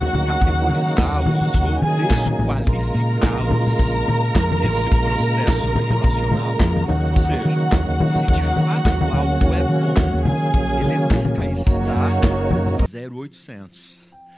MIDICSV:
0, 0, Header, 1, 5, 480
1, 0, Start_track
1, 0, Tempo, 562852
1, 352, Time_signature, 4, 2, 24, 8
1, 10967, End_track
2, 0, Start_track
2, 0, Title_t, "String section"
2, 0, Program_c, 0, 48
2, 0, Note_on_c, 0, 66, 81
2, 0, Note_on_c, 0, 78, 86
2, 1518, Note_off_c, 0, 66, 0
2, 1518, Note_off_c, 0, 78, 0
2, 1558, Note_on_c, 0, 68, 70
2, 1563, Note_on_c, 0, 80, 82
2, 2026, Note_off_c, 0, 68, 0
2, 2028, Note_off_c, 0, 80, 0
2, 2278, Note_on_c, 0, 70, 83
2, 2282, Note_on_c, 0, 82, 84
2, 5840, Note_off_c, 0, 70, 0
2, 5842, Note_off_c, 0, 82, 0
2, 5867, Note_on_c, 0, 78, 86
2, 5869, Note_on_c, 0, 66, 72
2, 8713, Note_off_c, 0, 78, 0
2, 8715, Note_off_c, 0, 66, 0
2, 8744, Note_on_c, 0, 68, 73
2, 8747, Note_on_c, 0, 80, 79
2, 9687, Note_off_c, 0, 68, 0
2, 9688, Note_off_c, 0, 80, 0
2, 9950, Note_on_c, 0, 66, 72
2, 9951, Note_on_c, 0, 73, 78
2, 9952, Note_on_c, 0, 58, 82
2, 10890, Note_off_c, 0, 66, 0
2, 10891, Note_off_c, 0, 58, 0
2, 10891, Note_off_c, 0, 73, 0
2, 10906, Note_on_c, 0, 75, 85
2, 10908, Note_on_c, 0, 60, 74
2, 10913, Note_on_c, 0, 70, 70
2, 10967, Note_off_c, 0, 60, 0
2, 10967, Note_off_c, 0, 70, 0
2, 10967, Note_off_c, 0, 75, 0
2, 10967, End_track
3, 0, Start_track
3, 0, Title_t, "Tonewheel organ"
3, 0, Program_c, 1, 16
3, 0, Note_on_c, 1, 49, 57
3, 0, Note_on_c, 1, 54, 59
3, 0, Note_on_c, 1, 58, 62
3, 0, Note_on_c, 1, 63, 68
3, 2236, Note_off_c, 1, 63, 0
3, 2237, Note_off_c, 1, 54, 0
3, 2273, Note_on_c, 1, 65, 61
3, 2275, Note_on_c, 1, 56, 59
3, 5837, Note_off_c, 1, 65, 0
3, 5838, Note_off_c, 1, 56, 0
3, 5867, Note_on_c, 1, 54, 62
3, 5875, Note_on_c, 1, 63, 72
3, 7773, Note_off_c, 1, 63, 0
3, 7782, Note_on_c, 1, 61, 75
3, 9913, Note_off_c, 1, 54, 0
3, 9916, Note_off_c, 1, 49, 0
3, 9916, Note_off_c, 1, 58, 0
3, 9923, Note_off_c, 1, 61, 0
3, 9945, Note_on_c, 1, 58, 52
3, 9946, Note_on_c, 1, 49, 61
3, 9946, Note_on_c, 1, 54, 57
3, 9946, Note_on_c, 1, 63, 72
3, 10898, Note_off_c, 1, 49, 0
3, 10898, Note_off_c, 1, 54, 0
3, 10898, Note_off_c, 1, 63, 0
3, 10914, Note_on_c, 1, 66, 73
3, 10915, Note_on_c, 1, 56, 58
3, 10916, Note_on_c, 1, 48, 68
3, 10967, Note_off_c, 1, 48, 0
3, 10967, Note_off_c, 1, 56, 0
3, 10967, Note_off_c, 1, 58, 0
3, 10967, Note_off_c, 1, 66, 0
3, 10967, End_track
4, 0, Start_track
4, 0, Title_t, "Fingered electric bass"
4, 0, Program_c, 2, 33
4, 112, Note_on_c, 2, 38, 83
4, 301, Note_off_c, 2, 38, 0
4, 352, Note_on_c, 2, 39, 106
4, 592, Note_on_c, 2, 51, 81
4, 605, Note_off_c, 2, 39, 0
4, 781, Note_off_c, 2, 51, 0
4, 837, Note_on_c, 2, 39, 90
4, 941, Note_off_c, 2, 39, 0
4, 955, Note_on_c, 2, 39, 101
4, 1043, Note_off_c, 2, 39, 0
4, 1069, Note_on_c, 2, 51, 91
4, 1260, Note_off_c, 2, 51, 0
4, 1318, Note_on_c, 2, 39, 90
4, 1505, Note_off_c, 2, 39, 0
4, 1549, Note_on_c, 2, 51, 96
4, 1739, Note_off_c, 2, 51, 0
4, 1793, Note_on_c, 2, 46, 87
4, 1982, Note_off_c, 2, 46, 0
4, 2039, Note_on_c, 2, 33, 78
4, 2226, Note_off_c, 2, 33, 0
4, 2275, Note_on_c, 2, 34, 94
4, 2463, Note_off_c, 2, 34, 0
4, 2513, Note_on_c, 2, 46, 91
4, 2702, Note_off_c, 2, 46, 0
4, 2753, Note_on_c, 2, 34, 96
4, 2859, Note_off_c, 2, 34, 0
4, 2892, Note_on_c, 2, 34, 79
4, 2973, Note_off_c, 2, 34, 0
4, 2998, Note_on_c, 2, 46, 93
4, 3185, Note_off_c, 2, 46, 0
4, 3234, Note_on_c, 2, 34, 108
4, 3422, Note_off_c, 2, 34, 0
4, 3479, Note_on_c, 2, 46, 96
4, 3665, Note_off_c, 2, 46, 0
4, 3713, Note_on_c, 2, 41, 84
4, 3950, Note_on_c, 2, 33, 84
4, 3963, Note_off_c, 2, 41, 0
4, 4140, Note_off_c, 2, 33, 0
4, 4197, Note_on_c, 2, 34, 104
4, 4384, Note_off_c, 2, 34, 0
4, 4433, Note_on_c, 2, 46, 81
4, 4621, Note_off_c, 2, 46, 0
4, 4672, Note_on_c, 2, 34, 93
4, 4778, Note_off_c, 2, 34, 0
4, 4807, Note_on_c, 2, 34, 80
4, 4890, Note_off_c, 2, 34, 0
4, 4911, Note_on_c, 2, 46, 99
4, 5100, Note_off_c, 2, 46, 0
4, 5153, Note_on_c, 2, 34, 90
4, 5386, Note_on_c, 2, 46, 101
4, 5399, Note_off_c, 2, 34, 0
4, 5577, Note_off_c, 2, 46, 0
4, 5625, Note_on_c, 2, 41, 90
4, 5817, Note_off_c, 2, 41, 0
4, 5879, Note_on_c, 2, 39, 104
4, 6254, Note_off_c, 2, 39, 0
4, 6354, Note_on_c, 2, 51, 95
4, 6542, Note_off_c, 2, 51, 0
4, 6584, Note_on_c, 2, 39, 96
4, 6692, Note_off_c, 2, 39, 0
4, 6720, Note_on_c, 2, 39, 73
4, 6805, Note_off_c, 2, 39, 0
4, 6831, Note_on_c, 2, 51, 87
4, 7020, Note_off_c, 2, 51, 0
4, 7064, Note_on_c, 2, 39, 106
4, 7255, Note_off_c, 2, 39, 0
4, 7317, Note_on_c, 2, 51, 112
4, 7504, Note_off_c, 2, 51, 0
4, 7548, Note_on_c, 2, 39, 82
4, 7738, Note_off_c, 2, 39, 0
4, 7788, Note_on_c, 2, 38, 89
4, 7978, Note_off_c, 2, 38, 0
4, 8025, Note_on_c, 2, 39, 110
4, 8216, Note_off_c, 2, 39, 0
4, 8264, Note_on_c, 2, 51, 89
4, 8455, Note_off_c, 2, 51, 0
4, 8506, Note_on_c, 2, 39, 96
4, 8613, Note_off_c, 2, 39, 0
4, 8645, Note_on_c, 2, 39, 77
4, 8762, Note_on_c, 2, 51, 98
4, 8775, Note_off_c, 2, 39, 0
4, 8946, Note_off_c, 2, 51, 0
4, 8987, Note_on_c, 2, 34, 94
4, 9241, Note_on_c, 2, 51, 96
4, 9254, Note_off_c, 2, 34, 0
4, 9426, Note_off_c, 2, 51, 0
4, 9467, Note_on_c, 2, 46, 94
4, 9657, Note_off_c, 2, 46, 0
4, 9711, Note_on_c, 2, 29, 84
4, 9900, Note_off_c, 2, 29, 0
4, 9950, Note_on_c, 2, 30, 106
4, 10139, Note_off_c, 2, 30, 0
4, 10198, Note_on_c, 2, 42, 90
4, 10383, Note_off_c, 2, 42, 0
4, 10432, Note_on_c, 2, 30, 104
4, 10672, Note_on_c, 2, 42, 96
4, 10685, Note_off_c, 2, 30, 0
4, 10860, Note_off_c, 2, 42, 0
4, 10906, Note_on_c, 2, 32, 96
4, 10967, Note_off_c, 2, 32, 0
4, 10967, End_track
5, 0, Start_track
5, 0, Title_t, "Drums"
5, 14, Note_on_c, 9, 63, 86
5, 15, Note_on_c, 9, 42, 36
5, 100, Note_off_c, 9, 42, 0
5, 100, Note_off_c, 9, 63, 0
5, 119, Note_on_c, 9, 64, 85
5, 123, Note_on_c, 9, 46, 58
5, 204, Note_off_c, 9, 64, 0
5, 208, Note_off_c, 9, 46, 0
5, 257, Note_on_c, 9, 42, 48
5, 342, Note_off_c, 9, 42, 0
5, 351, Note_on_c, 9, 42, 62
5, 353, Note_on_c, 9, 36, 106
5, 436, Note_off_c, 9, 42, 0
5, 439, Note_off_c, 9, 36, 0
5, 487, Note_on_c, 9, 42, 50
5, 493, Note_on_c, 9, 62, 33
5, 572, Note_off_c, 9, 42, 0
5, 578, Note_off_c, 9, 62, 0
5, 597, Note_on_c, 9, 46, 62
5, 682, Note_off_c, 9, 46, 0
5, 734, Note_on_c, 9, 42, 43
5, 819, Note_off_c, 9, 42, 0
5, 830, Note_on_c, 9, 42, 63
5, 833, Note_on_c, 9, 39, 92
5, 834, Note_on_c, 9, 62, 33
5, 837, Note_on_c, 9, 36, 113
5, 837, Note_on_c, 9, 38, 118
5, 916, Note_off_c, 9, 42, 0
5, 919, Note_off_c, 9, 39, 0
5, 919, Note_off_c, 9, 62, 0
5, 922, Note_off_c, 9, 36, 0
5, 922, Note_off_c, 9, 38, 0
5, 968, Note_on_c, 9, 42, 36
5, 969, Note_on_c, 9, 62, 32
5, 1053, Note_off_c, 9, 42, 0
5, 1054, Note_off_c, 9, 62, 0
5, 1072, Note_on_c, 9, 63, 78
5, 1072, Note_on_c, 9, 64, 74
5, 1087, Note_on_c, 9, 46, 69
5, 1157, Note_off_c, 9, 63, 0
5, 1157, Note_off_c, 9, 64, 0
5, 1172, Note_off_c, 9, 46, 0
5, 1202, Note_on_c, 9, 64, 68
5, 1214, Note_on_c, 9, 42, 46
5, 1288, Note_off_c, 9, 64, 0
5, 1299, Note_off_c, 9, 42, 0
5, 1315, Note_on_c, 9, 36, 97
5, 1316, Note_on_c, 9, 42, 43
5, 1401, Note_off_c, 9, 36, 0
5, 1401, Note_off_c, 9, 42, 0
5, 1448, Note_on_c, 9, 62, 31
5, 1455, Note_on_c, 9, 42, 52
5, 1533, Note_off_c, 9, 62, 0
5, 1540, Note_off_c, 9, 42, 0
5, 1555, Note_on_c, 9, 63, 74
5, 1566, Note_on_c, 9, 46, 61
5, 1640, Note_off_c, 9, 63, 0
5, 1651, Note_off_c, 9, 46, 0
5, 1697, Note_on_c, 9, 42, 39
5, 1782, Note_off_c, 9, 42, 0
5, 1794, Note_on_c, 9, 36, 95
5, 1795, Note_on_c, 9, 42, 52
5, 1797, Note_on_c, 9, 39, 84
5, 1800, Note_on_c, 9, 38, 95
5, 1879, Note_off_c, 9, 36, 0
5, 1880, Note_off_c, 9, 42, 0
5, 1882, Note_off_c, 9, 39, 0
5, 1885, Note_off_c, 9, 38, 0
5, 1929, Note_on_c, 9, 62, 42
5, 1929, Note_on_c, 9, 63, 90
5, 1945, Note_on_c, 9, 42, 42
5, 2014, Note_off_c, 9, 62, 0
5, 2014, Note_off_c, 9, 63, 0
5, 2030, Note_off_c, 9, 42, 0
5, 2038, Note_on_c, 9, 64, 83
5, 2048, Note_on_c, 9, 46, 57
5, 2124, Note_off_c, 9, 64, 0
5, 2133, Note_off_c, 9, 46, 0
5, 2190, Note_on_c, 9, 42, 47
5, 2275, Note_off_c, 9, 42, 0
5, 2277, Note_on_c, 9, 36, 100
5, 2280, Note_on_c, 9, 42, 62
5, 2362, Note_off_c, 9, 36, 0
5, 2365, Note_off_c, 9, 42, 0
5, 2415, Note_on_c, 9, 42, 51
5, 2501, Note_off_c, 9, 42, 0
5, 2523, Note_on_c, 9, 46, 65
5, 2608, Note_off_c, 9, 46, 0
5, 2658, Note_on_c, 9, 42, 50
5, 2743, Note_off_c, 9, 42, 0
5, 2747, Note_on_c, 9, 42, 64
5, 2750, Note_on_c, 9, 39, 86
5, 2754, Note_on_c, 9, 38, 110
5, 2754, Note_on_c, 9, 62, 33
5, 2755, Note_on_c, 9, 36, 102
5, 2832, Note_off_c, 9, 42, 0
5, 2835, Note_off_c, 9, 39, 0
5, 2839, Note_off_c, 9, 38, 0
5, 2839, Note_off_c, 9, 62, 0
5, 2840, Note_off_c, 9, 36, 0
5, 2889, Note_on_c, 9, 62, 31
5, 2892, Note_on_c, 9, 42, 41
5, 2974, Note_off_c, 9, 62, 0
5, 2977, Note_off_c, 9, 42, 0
5, 2990, Note_on_c, 9, 63, 80
5, 2990, Note_on_c, 9, 64, 85
5, 3012, Note_on_c, 9, 46, 60
5, 3075, Note_off_c, 9, 63, 0
5, 3075, Note_off_c, 9, 64, 0
5, 3097, Note_off_c, 9, 46, 0
5, 3128, Note_on_c, 9, 64, 68
5, 3132, Note_on_c, 9, 42, 44
5, 3213, Note_off_c, 9, 64, 0
5, 3217, Note_off_c, 9, 42, 0
5, 3234, Note_on_c, 9, 36, 104
5, 3235, Note_on_c, 9, 42, 46
5, 3320, Note_off_c, 9, 36, 0
5, 3320, Note_off_c, 9, 42, 0
5, 3367, Note_on_c, 9, 42, 50
5, 3371, Note_on_c, 9, 62, 36
5, 3452, Note_off_c, 9, 42, 0
5, 3457, Note_off_c, 9, 62, 0
5, 3480, Note_on_c, 9, 46, 63
5, 3483, Note_on_c, 9, 63, 76
5, 3565, Note_off_c, 9, 46, 0
5, 3568, Note_off_c, 9, 63, 0
5, 3615, Note_on_c, 9, 42, 43
5, 3700, Note_off_c, 9, 42, 0
5, 3711, Note_on_c, 9, 36, 97
5, 3713, Note_on_c, 9, 42, 61
5, 3715, Note_on_c, 9, 39, 74
5, 3718, Note_on_c, 9, 38, 104
5, 3722, Note_on_c, 9, 62, 34
5, 3796, Note_off_c, 9, 36, 0
5, 3798, Note_off_c, 9, 42, 0
5, 3800, Note_off_c, 9, 39, 0
5, 3803, Note_off_c, 9, 38, 0
5, 3807, Note_off_c, 9, 62, 0
5, 3851, Note_on_c, 9, 62, 39
5, 3851, Note_on_c, 9, 63, 84
5, 3852, Note_on_c, 9, 42, 37
5, 3937, Note_off_c, 9, 42, 0
5, 3937, Note_off_c, 9, 62, 0
5, 3937, Note_off_c, 9, 63, 0
5, 3957, Note_on_c, 9, 64, 82
5, 3959, Note_on_c, 9, 46, 57
5, 4042, Note_off_c, 9, 64, 0
5, 4044, Note_off_c, 9, 46, 0
5, 4096, Note_on_c, 9, 42, 42
5, 4182, Note_off_c, 9, 42, 0
5, 4193, Note_on_c, 9, 36, 115
5, 4195, Note_on_c, 9, 42, 64
5, 4278, Note_off_c, 9, 36, 0
5, 4280, Note_off_c, 9, 42, 0
5, 4329, Note_on_c, 9, 42, 50
5, 4329, Note_on_c, 9, 62, 34
5, 4414, Note_off_c, 9, 42, 0
5, 4415, Note_off_c, 9, 62, 0
5, 4433, Note_on_c, 9, 46, 61
5, 4518, Note_off_c, 9, 46, 0
5, 4567, Note_on_c, 9, 42, 42
5, 4652, Note_off_c, 9, 42, 0
5, 4668, Note_on_c, 9, 42, 60
5, 4671, Note_on_c, 9, 39, 89
5, 4672, Note_on_c, 9, 36, 113
5, 4675, Note_on_c, 9, 38, 102
5, 4753, Note_off_c, 9, 42, 0
5, 4756, Note_off_c, 9, 39, 0
5, 4757, Note_off_c, 9, 36, 0
5, 4760, Note_off_c, 9, 38, 0
5, 4807, Note_on_c, 9, 62, 31
5, 4809, Note_on_c, 9, 42, 36
5, 4893, Note_off_c, 9, 62, 0
5, 4895, Note_off_c, 9, 42, 0
5, 4907, Note_on_c, 9, 63, 80
5, 4907, Note_on_c, 9, 64, 73
5, 4933, Note_on_c, 9, 46, 60
5, 4992, Note_off_c, 9, 63, 0
5, 4992, Note_off_c, 9, 64, 0
5, 5018, Note_off_c, 9, 46, 0
5, 5035, Note_on_c, 9, 64, 78
5, 5046, Note_on_c, 9, 42, 41
5, 5120, Note_off_c, 9, 64, 0
5, 5131, Note_off_c, 9, 42, 0
5, 5144, Note_on_c, 9, 62, 33
5, 5151, Note_on_c, 9, 36, 101
5, 5153, Note_on_c, 9, 42, 49
5, 5230, Note_off_c, 9, 62, 0
5, 5236, Note_off_c, 9, 36, 0
5, 5238, Note_off_c, 9, 42, 0
5, 5285, Note_on_c, 9, 42, 52
5, 5286, Note_on_c, 9, 62, 32
5, 5370, Note_off_c, 9, 42, 0
5, 5371, Note_off_c, 9, 62, 0
5, 5386, Note_on_c, 9, 63, 77
5, 5398, Note_on_c, 9, 46, 68
5, 5471, Note_off_c, 9, 63, 0
5, 5483, Note_off_c, 9, 46, 0
5, 5529, Note_on_c, 9, 42, 41
5, 5614, Note_off_c, 9, 42, 0
5, 5627, Note_on_c, 9, 36, 98
5, 5628, Note_on_c, 9, 42, 58
5, 5629, Note_on_c, 9, 39, 76
5, 5633, Note_on_c, 9, 38, 85
5, 5635, Note_on_c, 9, 62, 31
5, 5712, Note_off_c, 9, 36, 0
5, 5713, Note_off_c, 9, 42, 0
5, 5714, Note_off_c, 9, 39, 0
5, 5718, Note_off_c, 9, 38, 0
5, 5720, Note_off_c, 9, 62, 0
5, 5765, Note_on_c, 9, 63, 84
5, 5774, Note_on_c, 9, 42, 36
5, 5850, Note_off_c, 9, 63, 0
5, 5860, Note_off_c, 9, 42, 0
5, 5869, Note_on_c, 9, 46, 59
5, 5874, Note_on_c, 9, 64, 80
5, 5955, Note_off_c, 9, 46, 0
5, 5959, Note_off_c, 9, 64, 0
5, 6014, Note_on_c, 9, 42, 44
5, 6099, Note_off_c, 9, 42, 0
5, 6108, Note_on_c, 9, 36, 117
5, 6108, Note_on_c, 9, 42, 61
5, 6193, Note_off_c, 9, 36, 0
5, 6193, Note_off_c, 9, 42, 0
5, 6240, Note_on_c, 9, 42, 51
5, 6242, Note_on_c, 9, 62, 33
5, 6251, Note_on_c, 9, 38, 32
5, 6325, Note_off_c, 9, 42, 0
5, 6327, Note_off_c, 9, 62, 0
5, 6337, Note_off_c, 9, 38, 0
5, 6351, Note_on_c, 9, 46, 60
5, 6437, Note_off_c, 9, 46, 0
5, 6481, Note_on_c, 9, 42, 45
5, 6566, Note_off_c, 9, 42, 0
5, 6580, Note_on_c, 9, 42, 64
5, 6583, Note_on_c, 9, 39, 82
5, 6583, Note_on_c, 9, 62, 32
5, 6586, Note_on_c, 9, 36, 117
5, 6587, Note_on_c, 9, 38, 119
5, 6665, Note_off_c, 9, 42, 0
5, 6668, Note_off_c, 9, 39, 0
5, 6668, Note_off_c, 9, 62, 0
5, 6672, Note_off_c, 9, 36, 0
5, 6672, Note_off_c, 9, 38, 0
5, 6722, Note_on_c, 9, 42, 38
5, 6723, Note_on_c, 9, 62, 35
5, 6807, Note_off_c, 9, 42, 0
5, 6808, Note_off_c, 9, 62, 0
5, 6825, Note_on_c, 9, 63, 75
5, 6825, Note_on_c, 9, 64, 80
5, 6836, Note_on_c, 9, 46, 62
5, 6910, Note_off_c, 9, 63, 0
5, 6910, Note_off_c, 9, 64, 0
5, 6922, Note_off_c, 9, 46, 0
5, 6954, Note_on_c, 9, 64, 74
5, 6959, Note_on_c, 9, 42, 44
5, 7040, Note_off_c, 9, 64, 0
5, 7044, Note_off_c, 9, 42, 0
5, 7056, Note_on_c, 9, 42, 52
5, 7061, Note_on_c, 9, 62, 33
5, 7064, Note_on_c, 9, 36, 105
5, 7141, Note_off_c, 9, 42, 0
5, 7147, Note_off_c, 9, 62, 0
5, 7149, Note_off_c, 9, 36, 0
5, 7199, Note_on_c, 9, 62, 29
5, 7200, Note_on_c, 9, 42, 48
5, 7284, Note_off_c, 9, 62, 0
5, 7286, Note_off_c, 9, 42, 0
5, 7300, Note_on_c, 9, 63, 78
5, 7309, Note_on_c, 9, 46, 60
5, 7386, Note_off_c, 9, 63, 0
5, 7395, Note_off_c, 9, 46, 0
5, 7456, Note_on_c, 9, 42, 45
5, 7542, Note_off_c, 9, 42, 0
5, 7548, Note_on_c, 9, 36, 101
5, 7552, Note_on_c, 9, 62, 29
5, 7554, Note_on_c, 9, 42, 60
5, 7556, Note_on_c, 9, 39, 83
5, 7560, Note_on_c, 9, 38, 102
5, 7633, Note_off_c, 9, 36, 0
5, 7637, Note_off_c, 9, 62, 0
5, 7640, Note_off_c, 9, 42, 0
5, 7641, Note_off_c, 9, 39, 0
5, 7645, Note_off_c, 9, 38, 0
5, 7684, Note_on_c, 9, 62, 41
5, 7684, Note_on_c, 9, 63, 87
5, 7697, Note_on_c, 9, 42, 41
5, 7770, Note_off_c, 9, 62, 0
5, 7770, Note_off_c, 9, 63, 0
5, 7782, Note_off_c, 9, 42, 0
5, 7785, Note_on_c, 9, 64, 84
5, 7794, Note_on_c, 9, 46, 63
5, 7870, Note_off_c, 9, 64, 0
5, 7880, Note_off_c, 9, 46, 0
5, 7927, Note_on_c, 9, 42, 40
5, 8012, Note_off_c, 9, 42, 0
5, 8025, Note_on_c, 9, 42, 65
5, 8026, Note_on_c, 9, 36, 109
5, 8110, Note_off_c, 9, 42, 0
5, 8111, Note_off_c, 9, 36, 0
5, 8152, Note_on_c, 9, 42, 56
5, 8159, Note_on_c, 9, 62, 32
5, 8237, Note_off_c, 9, 42, 0
5, 8244, Note_off_c, 9, 62, 0
5, 8266, Note_on_c, 9, 46, 59
5, 8352, Note_off_c, 9, 46, 0
5, 8398, Note_on_c, 9, 42, 45
5, 8483, Note_off_c, 9, 42, 0
5, 8494, Note_on_c, 9, 42, 68
5, 8497, Note_on_c, 9, 39, 92
5, 8500, Note_on_c, 9, 38, 121
5, 8502, Note_on_c, 9, 62, 32
5, 8504, Note_on_c, 9, 36, 107
5, 8579, Note_off_c, 9, 42, 0
5, 8582, Note_off_c, 9, 39, 0
5, 8586, Note_off_c, 9, 38, 0
5, 8588, Note_off_c, 9, 62, 0
5, 8589, Note_off_c, 9, 36, 0
5, 8636, Note_on_c, 9, 42, 37
5, 8643, Note_on_c, 9, 62, 30
5, 8721, Note_off_c, 9, 42, 0
5, 8728, Note_off_c, 9, 62, 0
5, 8744, Note_on_c, 9, 63, 78
5, 8744, Note_on_c, 9, 64, 82
5, 8756, Note_on_c, 9, 46, 68
5, 8829, Note_off_c, 9, 63, 0
5, 8829, Note_off_c, 9, 64, 0
5, 8841, Note_off_c, 9, 46, 0
5, 8883, Note_on_c, 9, 42, 49
5, 8968, Note_off_c, 9, 42, 0
5, 8983, Note_on_c, 9, 42, 48
5, 8987, Note_on_c, 9, 36, 97
5, 9069, Note_off_c, 9, 42, 0
5, 9073, Note_off_c, 9, 36, 0
5, 9116, Note_on_c, 9, 62, 34
5, 9126, Note_on_c, 9, 42, 51
5, 9201, Note_off_c, 9, 62, 0
5, 9211, Note_off_c, 9, 42, 0
5, 9222, Note_on_c, 9, 63, 76
5, 9233, Note_on_c, 9, 46, 69
5, 9308, Note_off_c, 9, 63, 0
5, 9318, Note_off_c, 9, 46, 0
5, 9374, Note_on_c, 9, 42, 45
5, 9459, Note_off_c, 9, 42, 0
5, 9468, Note_on_c, 9, 62, 29
5, 9469, Note_on_c, 9, 36, 101
5, 9473, Note_on_c, 9, 42, 62
5, 9474, Note_on_c, 9, 39, 73
5, 9478, Note_on_c, 9, 38, 96
5, 9553, Note_off_c, 9, 62, 0
5, 9554, Note_off_c, 9, 36, 0
5, 9558, Note_off_c, 9, 42, 0
5, 9559, Note_off_c, 9, 39, 0
5, 9563, Note_off_c, 9, 38, 0
5, 9594, Note_on_c, 9, 62, 40
5, 9594, Note_on_c, 9, 63, 84
5, 9617, Note_on_c, 9, 42, 38
5, 9679, Note_off_c, 9, 62, 0
5, 9679, Note_off_c, 9, 63, 0
5, 9702, Note_off_c, 9, 42, 0
5, 9703, Note_on_c, 9, 64, 89
5, 9723, Note_on_c, 9, 46, 64
5, 9788, Note_off_c, 9, 64, 0
5, 9809, Note_off_c, 9, 46, 0
5, 9860, Note_on_c, 9, 42, 43
5, 9946, Note_off_c, 9, 42, 0
5, 9950, Note_on_c, 9, 36, 109
5, 9952, Note_on_c, 9, 42, 60
5, 10035, Note_off_c, 9, 36, 0
5, 10037, Note_off_c, 9, 42, 0
5, 10075, Note_on_c, 9, 62, 35
5, 10086, Note_on_c, 9, 42, 51
5, 10097, Note_on_c, 9, 38, 35
5, 10160, Note_off_c, 9, 62, 0
5, 10171, Note_off_c, 9, 42, 0
5, 10183, Note_off_c, 9, 38, 0
5, 10194, Note_on_c, 9, 46, 60
5, 10279, Note_off_c, 9, 46, 0
5, 10323, Note_on_c, 9, 42, 44
5, 10408, Note_off_c, 9, 42, 0
5, 10422, Note_on_c, 9, 62, 37
5, 10430, Note_on_c, 9, 42, 58
5, 10431, Note_on_c, 9, 36, 114
5, 10433, Note_on_c, 9, 39, 94
5, 10437, Note_on_c, 9, 38, 111
5, 10507, Note_off_c, 9, 62, 0
5, 10516, Note_off_c, 9, 36, 0
5, 10516, Note_off_c, 9, 42, 0
5, 10519, Note_off_c, 9, 39, 0
5, 10522, Note_off_c, 9, 38, 0
5, 10563, Note_on_c, 9, 42, 39
5, 10649, Note_off_c, 9, 42, 0
5, 10664, Note_on_c, 9, 63, 81
5, 10664, Note_on_c, 9, 64, 89
5, 10683, Note_on_c, 9, 46, 60
5, 10749, Note_off_c, 9, 63, 0
5, 10749, Note_off_c, 9, 64, 0
5, 10768, Note_off_c, 9, 46, 0
5, 10797, Note_on_c, 9, 64, 71
5, 10807, Note_on_c, 9, 42, 48
5, 10882, Note_off_c, 9, 64, 0
5, 10893, Note_off_c, 9, 42, 0
5, 10901, Note_on_c, 9, 62, 32
5, 10907, Note_on_c, 9, 42, 45
5, 10909, Note_on_c, 9, 36, 94
5, 10967, Note_off_c, 9, 36, 0
5, 10967, Note_off_c, 9, 42, 0
5, 10967, Note_off_c, 9, 62, 0
5, 10967, End_track
0, 0, End_of_file